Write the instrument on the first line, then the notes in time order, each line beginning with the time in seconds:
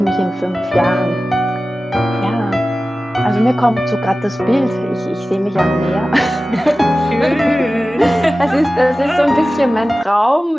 grand piano
Already playing: A#2 F#3 C#4 E4 C#5 F#5
0.07 F#5
0.55 E5
0.71 B2 F#3 B3 D4 D5
0.79 C#5
0.84 D5
1.31 F#5
1.92 A#2 A#3 C#4 E4 G5
2.52 E5
3.15 B2 F#5
3.76 D5
4.39 F#3 B3 F#4
5.55 D#2 D#5
5.61 F#3 B3 D#4
6.19 F#5
6.79 E2 G#3 B3 C#4 G#5
7.39 E5
8.01 F2 F5
8.64 G#5
9.28 G#3 B3 D4 A#5
9.90 F5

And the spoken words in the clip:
mich in fünf Jahren? Ja, also mir kommt so gerade das Bild. Ich, ich sehe mich am Meer. Schön. Das ist, das ist so ein bisschen mein Traum,